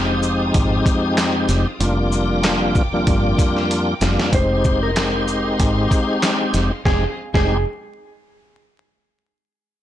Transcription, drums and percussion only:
0.23 shaker
0.54 kick, closed hi-hat
0.86 kick, closed hi-hat, shaker
1.18 snare, clap, closed hi-hat
1.49 snare, closed hi-hat, shaker
1.80 closed hi-hat
2.12 shaker
2.43 snare, clap, closed hi-hat
2.75 kick, shaker
3.07 kick, closed hi-hat
3.38 kick, closed hi-hat, shaker
3.57 snare
3.71 closed hi-hat
4.01 snare, closed hi-hat, shaker
4.20 snare
4.33 kick, closed hi-hat
4.64 kick, shaker
4.96 snare, clap, closed hi-hat
5.28 shaker
5.60 kick, closed hi-hat
5.91 kick, closed hi-hat, shaker
6.23 snare, clap, closed hi-hat
6.54 snare, closed hi-hat, shaker
6.85 kick, snare
7.34 kick, snare

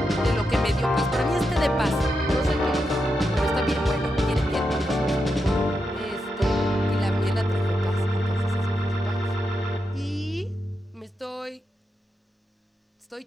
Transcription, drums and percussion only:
0.10 snare, closed hi-hat
0.25 kick, closed hi-hat
0.53 kick, snare, closed hi-hat
0.69 kick, closed hi-hat
0.97 snare, closed hi-hat
1.12 closed hi-hat
1.41 snare, closed hi-hat
1.56 kick, closed hi-hat
1.85 snare, closed hi-hat
2.00 kick, closed hi-hat
2.29 kick, snare, closed hi-hat
2.44 kick, closed hi-hat
2.74 snare, closed hi-hat
2.90 closed hi-hat
3.20 snare, closed hi-hat
3.37 kick, closed hi-hat
3.68 snare, closed hi-hat
3.85 kick, closed hi-hat
4.18 kick, snare, closed hi-hat
4.36 kick, snare
4.53 snare
4.70 snare
4.79 snare
4.89 snare
5.07 snare
5.25 snare
5.36 snare
5.46 kick, snare
6.42 kick, crash

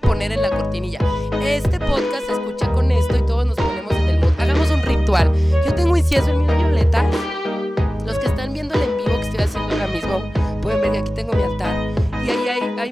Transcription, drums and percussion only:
0.03 kick
1.00 kick
1.65 kick
1.97 cross-stick, snare
2.61 kick
3.10 kick
3.58 kick, cross-stick, snare
3.90 kick
4.23 kick, snare
4.55 cross-stick, snare
5.19 kick
5.68 kick
6.16 kick
6.81 kick
6.97 cross-stick
7.13 cross-stick, snare
7.77 kick
8.26 kick
8.74 kick, cross-stick, snare
9.06 kick
9.39 kick, snare
9.71 cross-stick, snare
10.35 kick
11.32 kick
11.97 kick
12.29 cross-stick, snare

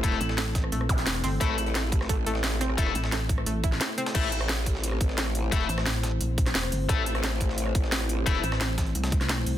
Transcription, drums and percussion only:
0.04 kick, closed hi-hat
0.12 cross-stick, snare
0.21 closed hi-hat
0.29 snare
0.38 snare, closed hi-hat
0.55 kick, snare, closed hi-hat
0.64 cross-stick
0.72 closed hi-hat
0.81 cross-stick
0.89 kick, closed hi-hat
0.98 snare, closed hi-hat
1.07 snare, closed hi-hat
1.15 cross-stick, closed hi-hat
1.24 snare, closed hi-hat, open hi-hat
1.41 kick, closed hi-hat
1.49 cross-stick
1.58 closed hi-hat
1.66 closed hi-hat
1.75 snare, closed hi-hat
1.92 kick, closed hi-hat
2.01 cross-stick, snare
2.09 kick, closed hi-hat
2.26 closed hi-hat
2.35 snare
2.44 snare, closed hi-hat
2.52 closed hi-hat
2.61 cross-stick, closed hi-hat
2.69 cross-stick
2.78 kick, closed hi-hat
2.86 cross-stick, snare
2.95 closed hi-hat
3.04 snare
3.12 snare, closed hi-hat
3.29 kick, closed hi-hat
3.38 cross-stick
3.46 closed hi-hat
3.64 kick, closed hi-hat
3.72 snare
3.81 snare, closed hi-hat
3.89 cross-stick
3.98 closed hi-hat
4.06 snare, closed hi-hat
4.15 kick, closed hi-hat, crash
4.32 closed hi-hat
4.41 cross-stick, closed hi-hat
4.49 snare, closed hi-hat
4.66 kick, closed hi-hat
4.75 snare
4.84 closed hi-hat
4.92 cross-stick
5.01 kick, closed hi-hat
5.09 snare
5.18 snare, closed hi-hat
5.26 cross-stick, closed hi-hat
5.35 closed hi-hat
5.52 kick, closed hi-hat
5.61 snare
5.69 closed hi-hat
5.78 cross-stick, snare
5.86 snare, closed hi-hat
6.03 snare, closed hi-hat
6.21 closed hi-hat
6.38 kick, closed hi-hat
6.46 cross-stick, snare, closed hi-hat
6.55 snare, closed hi-hat
6.63 cross-stick, closed hi-hat
6.72 closed hi-hat, open hi-hat
6.89 kick, closed hi-hat
7.06 closed hi-hat
7.15 cross-stick, closed hi-hat
7.23 snare, closed hi-hat
7.41 kick, closed hi-hat
7.49 snare
7.58 closed hi-hat
7.66 cross-stick
7.75 kick, closed hi-hat
7.84 snare
7.92 snare, closed hi-hat
8.01 cross-stick, closed hi-hat
8.09 closed hi-hat
8.26 kick, closed hi-hat
8.35 snare
8.44 closed hi-hat
8.52 cross-stick, snare
8.61 snare, closed hi-hat
8.78 kick, snare, closed hi-hat
8.86 closed hi-hat
8.95 closed hi-hat
9.04 snare, closed hi-hat
9.12 kick, closed hi-hat
9.21 cross-stick, snare, closed hi-hat
9.29 snare, closed hi-hat
9.38 cross-stick
9.46 closed hi-hat, open hi-hat

